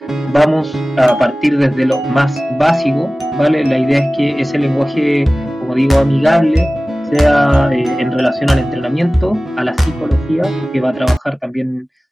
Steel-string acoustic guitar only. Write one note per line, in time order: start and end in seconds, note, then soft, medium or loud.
0.08 0.28 C#3 medium
0.08 0.28 E3 medium
0.08 0.28 C#4 medium
0.08 0.28 D#4 medium
0.08 0.26 G#4 loud
0.27 0.61 C#4 soft
0.27 0.60 D#4 medium
0.27 0.59 G#4 medium
0.60 0.73 C#4 soft
0.60 0.73 D#4 soft
0.60 0.73 G#4 medium
0.73 1.06 C#3 medium
0.73 1.04 E3 medium
0.73 1.05 C#4 medium
0.73 1.05 D#4 medium
0.73 1.06 G#4 medium
1.05 1.25 E3 medium
1.05 1.25 C#4 medium
1.05 1.25 D#4 medium
1.05 1.23 G#4 medium
1.24 1.58 C#4 soft
1.24 1.57 D#4 soft
1.24 1.57 G#4 medium
1.58 1.70 C#4 soft
1.58 1.70 D#4 soft
1.58 1.71 G#4 soft
1.71 1.90 E3 medium
1.71 1.90 C#4 medium
1.71 1.90 D#4 medium
1.71 1.89 G#4 medium
1.91 2.03 C#4 soft
1.91 2.03 D#4 soft
1.91 2.03 G#4 soft
2.03 2.35 C#3 medium
2.03 2.34 E3 medium
2.03 2.35 C#4 medium
2.03 2.36 D#4 medium
2.03 2.36 G#4 medium
2.35 2.66 E3 medium
2.35 2.67 C#4 medium
2.35 2.67 G#4 medium
2.67 2.87 E3 medium
2.67 2.87 B3 medium
2.67 2.87 E4 medium
2.67 2.85 F#4 medium
2.86 3.20 B3 soft
2.86 3.20 E4 soft
2.86 3.19 F#4 medium
3.20 3.31 B3 soft
3.20 3.32 E4 soft
3.20 3.32 F#4 soft
3.32 3.62 E3 medium
3.32 3.63 B3 medium
3.32 3.63 E4 medium
3.32 3.63 F#4 medium
3.63 3.83 E3 medium
3.63 3.83 B3 medium
3.63 3.82 E4 medium
3.63 3.81 F#4 medium
3.83 4.16 B3 soft
3.83 4.15 E4 soft
3.83 4.14 F#4 soft
4.15 4.28 B3 soft
4.15 4.29 E4 soft
4.15 4.29 F#4 soft
4.28 4.48 E3 medium
4.28 4.49 B3 medium
4.28 4.47 E4 medium
4.28 4.46 F#4 medium
4.48 4.60 B3 soft
4.48 4.60 E4 soft
4.48 4.60 F#4 medium
4.60 4.92 E3 medium
4.60 4.92 B3 medium
4.60 4.93 E4 medium
4.60 4.93 F#4 medium
4.93 5.26 E3 medium
4.93 5.26 B3 medium
4.93 5.25 E4 medium
4.93 5.27 F#4 medium
5.26 5.46 A3 medium
5.26 5.45 C#4 medium
5.26 5.46 E4 medium
5.26 5.44 B4 medium
5.46 5.79 C#4 soft
5.46 5.78 E4 medium
5.46 5.76 B4 medium
5.78 5.90 C#4 soft
5.78 5.91 E4 soft
5.78 5.91 B4 soft
5.91 6.21 A3 medium
5.91 6.22 C#4 medium
5.91 6.23 E4 medium
5.91 6.23 B4 medium
6.23 6.42 A3 medium
6.23 6.43 C#4 medium
6.23 6.43 E4 medium
6.23 6.42 B4 medium
6.43 6.75 C#4 soft
6.43 6.75 E4 soft
6.43 6.74 B4 soft
6.75 6.87 C#4 soft
6.75 6.87 E4 soft
6.75 6.88 B4 soft
6.87 7.07 A3 medium
6.87 7.07 C#4 medium
6.87 7.07 E4 medium
6.87 7.06 B4 medium
7.07 7.19 C#4 soft
7.07 7.20 E4 soft
7.07 7.20 B4 soft
7.20 7.52 A3 medium
7.20 7.53 C#4 medium
7.20 7.52 E4 medium
7.20 7.53 B4 medium
7.52 7.72 E3 medium
7.52 7.72 B3 medium
7.52 7.71 E4 medium
7.52 7.70 F#4 medium
7.71 7.83 B3 soft
7.71 7.84 E4 soft
7.71 7.84 F#4 medium
7.83 8.04 B2 medium
7.83 8.04 E3 medium
7.83 8.04 B3 medium
7.83 8.02 E4 medium
7.83 8.01 F#4 medium
8.04 8.36 B3 soft
8.04 8.35 E4 soft
8.36 8.49 B3 soft
8.36 8.50 E4 soft
8.36 8.49 F#4 soft
8.50 8.82 B2 medium
8.50 8.80 E3 medium
8.50 8.81 B3 medium
8.50 8.81 E4 medium
8.50 8.82 F#4 medium
8.81 9.01 E3 medium
8.81 9.02 B3 medium
8.81 9.02 E4 medium
8.81 9.00 F#4 medium
9.01 9.34 B3 soft
9.01 9.34 E4 soft
9.01 9.33 F#4 medium
9.34 9.45 B3 soft
9.34 9.46 E4 soft
9.34 9.47 F#4 medium
9.45 9.65 E3 medium
9.45 9.65 B3 medium
9.45 9.64 E4 medium
9.45 9.63 F#4 medium
9.64 9.78 B3 medium
9.64 9.79 E4 medium
9.64 9.78 F#4 medium
9.79 10.11 B2 medium
9.79 10.09 E3 medium
9.79 10.11 B3 medium
9.79 10.11 E4 medium
9.79 10.11 F#4 medium
10.10 10.42 E3 medium
10.10 10.42 C#4 medium
10.10 10.43 D#4 medium
10.10 10.43 G#4 medium
10.43 10.63 C#3 medium
10.43 10.63 E3 medium
10.43 10.62 C#4 medium
10.43 10.62 D#4 medium
10.43 10.60 G#4 loud
10.61 10.94 C#4 soft
10.61 10.93 D#4 medium
10.61 10.92 G#4 medium
10.93 11.06 C#4 soft
10.93 11.07 D#4 medium
10.93 11.07 G#4 soft
11.07 11.17 C#3 medium
11.07 11.17 E3 medium
11.07 11.17 C#4 medium
11.07 11.17 D#4 medium
11.07 11.17 G#4 medium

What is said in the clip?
vamos a partir desde lo más básico, ¿vale? La idea es que ese lenguaje, como digo, amigable, sea eh, en relación al entrenamiento, a la psicología, que va a trabajar también